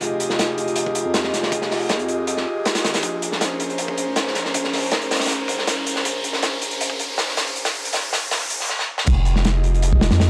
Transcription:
0.00 1.04 F1 loud
0.00 2.99 F4 medium
0.00 2.99 G4 medium
0.00 8.65 G#4 medium
0.00 2.99 D#5 medium
0.00 kick loud
0.00 closed hi-hat medium
0.00 riser medium
0.20 closed hi-hat medium
0.30 snare soft
0.39 snare loud
0.39 closed hi-hat medium
0.58 closed hi-hat medium
0.68 closed hi-hat soft
0.76 closed hi-hat medium
0.86 kick medium
0.95 closed hi-hat medium
1.05 1.32 F2 medium
1.14 snare loud
1.14 closed hi-hat medium
1.24 snare medium
1.33 1.91 F1 medium
1.33 snare soft
1.33 closed hi-hat medium
1.43 snare medium
1.52 kick loud
1.52 closed hi-hat medium
1.62 snare soft
1.71 snare soft
1.71 open hi-hat medium
1.89 2.45 F2 medium
1.89 snare loud
1.89 closed hi-hat medium
1.99 closed hi-hat soft
2.08 closed hi-hat medium
2.27 closed hi-hat medium
2.37 snare soft
2.65 snare loud
2.65 closed hi-hat medium
2.75 snare loud
2.75 closed hi-hat medium
2.84 3.01 G#1 medium
2.84 snare loud
2.84 closed hi-hat medium
2.94 snare loud
2.94 closed hi-hat medium
3.03 4.06 A#1 loud
3.03 8.65 C#4 medium
3.03 8.65 A#4 medium
3.03 8.65 C5 medium
3.03 kick loud
3.03 closed hi-hat medium
3.22 closed hi-hat medium
3.32 snare soft
3.41 snare medium
3.41 closed hi-hat medium
3.60 closed hi-hat medium
3.70 closed hi-hat soft
3.78 closed hi-hat medium
3.88 kick medium
3.98 closed hi-hat medium
4.07 4.34 F1 medium
4.16 snare loud
4.16 closed hi-hat medium
4.27 snare medium
4.35 4.93 A#1 medium
4.35 snare soft
4.35 closed hi-hat medium
4.45 snare soft
4.54 kick loud
4.54 closed hi-hat loud
4.64 snare soft
4.73 snare soft
4.73 open hi-hat medium
4.91 5.49 F1 loud
4.91 snare loud
4.91 closed hi-hat medium
5.02 closed hi-hat soft
5.11 snare medium
5.11 closed hi-hat medium
5.16 snare medium
5.16 closed hi-hat medium
5.20 snare medium
5.20 closed hi-hat medium
5.25 snare medium
5.25 closed hi-hat medium
5.29 closed hi-hat medium
5.48 6.03 C2 medium
5.48 kick medium
5.48 closed hi-hat medium
5.58 snare soft
5.67 snare loud
5.67 closed hi-hat medium
5.86 closed hi-hat medium
5.96 snare soft
6.05 7.08 A#1 loud
6.05 kick loud
6.05 closed hi-hat medium
6.24 closed hi-hat medium
6.33 snare soft
6.43 snare loud
6.43 closed hi-hat medium
6.62 closed hi-hat medium
6.71 closed hi-hat soft
6.81 closed hi-hat medium
6.90 kick medium
6.99 closed hi-hat medium
7.09 7.36 F1 medium
7.18 snare loud
7.18 closed hi-hat medium
7.28 snare medium
7.37 7.95 A#1 medium
7.37 snare loud
7.37 closed hi-hat medium
7.47 closed hi-hat soft
7.56 closed hi-hat medium
7.65 snare loud
7.65 closed hi-hat medium
7.75 closed hi-hat soft
7.85 closed hi-hat medium
7.93 8.52 F1 loud
7.93 snare loud
7.93 closed hi-hat medium
8.13 snare loud
8.13 closed hi-hat medium
8.31 snare loud
8.31 closed hi-hat medium
8.41 snare soft
8.50 8.69 C#2 medium
8.50 closed hi-hat medium
8.60 snare soft
8.69 snare medium
8.79 snare medium
8.98 snare medium
9.07 10.10 F1 loud
9.07 10.29 F4 medium
9.07 10.29 G4 medium
9.07 10.29 G#4 medium
9.07 10.29 D#5 medium
9.07 kick loud
9.07 closed hi-hat medium
9.07 crash medium
9.25 closed hi-hat medium
9.36 snare medium
9.44 snare loud
9.44 closed hi-hat medium
9.64 closed hi-hat medium
9.75 closed hi-hat soft
9.82 closed hi-hat medium
9.93 kick medium
10.01 snare loud
10.01 closed hi-hat medium
10.11 10.29 F2 medium
10.11 snare loud
10.11 closed hi-hat medium
10.20 snare loud
10.20 closed hi-hat medium

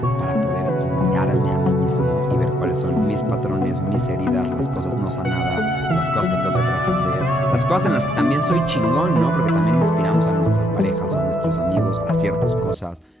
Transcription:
0.00 7.85 B2 medium
0.00 0.24 B2 medium
0.00 7.85 C#3 medium
0.00 7.85 F#4 medium
0.00 0.69 C#5 loud
0.00 12.74 E5 medium
0.35 0.66 A3 medium
0.68 0.90 E3 medium
0.68 1.35 B4 loud
1.01 1.14 F#3 medium
1.33 1.64 B2 medium
1.33 2.00 A4 loud
1.66 1.97 F#3 loud
1.99 2.20 C#3 medium
1.99 2.47 B4 medium
2.31 2.53 B2 medium
2.64 2.85 C#3 medium
2.97 3.27 A3 medium
3.29 3.42 B2 medium
3.62 3.93 B3 medium
3.94 4.25 B2 medium
4.27 4.48 B3 loud
4.59 4.81 C#3 medium
4.92 5.05 B2 medium
5.25 5.46 B2 medium
5.25 5.91 F#5 loud
5.57 5.88 A3 medium
5.90 6.11 E3 medium
5.90 6.54 E5 loud
6.22 6.35 F#3 medium
6.55 6.86 B2 medium
6.55 7.16 D5 loud
6.87 7.18 F#3 loud
7.20 7.42 C#3 medium
7.20 7.87 C#5 medium
7.53 7.74 B2 medium
7.85 10.46 E3 medium
7.85 8.07 G#3 medium
7.85 8.53 D5 loud
8.18 8.49 D4 medium
8.51 8.64 E3 medium
8.51 9.15 C5 medium
8.81 9.14 E4 medium
8.81 10.46 G#5 medium
9.16 9.47 E3 medium
9.16 9.46 B4 medium
9.48 9.70 E4 medium
9.48 9.83 B4 medium
9.81 10.03 G#3 medium
9.81 10.48 A4 medium
10.14 10.27 E3 medium
10.46 12.74 A1 medium
10.46 12.74 A2 medium
10.46 10.68 A2 medium
10.46 11.13 B4 loud
10.79 11.10 G3 medium
11.10 11.33 D3 medium
11.10 12.74 A3 medium
11.10 11.78 E5 loud
11.43 11.57 E3 medium
11.43 12.74 E4 medium
11.77 12.08 A2 medium
11.77 12.11 D5 loud
12.09 12.40 E3 medium
12.09 12.44 B4 medium
12.42 12.63 B2 medium
12.42 12.74 A4 medium

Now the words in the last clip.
para poder mirarme a mí mismo y ver cuáles son mis patrones, mis heridas, las cosas no sanadas, las cosas que tengo que trascender, las cosas en las que también soy chingón, ¿no? Porque también inspiramos a nuestras parejas o a nuestros amigos a ciertas cosas.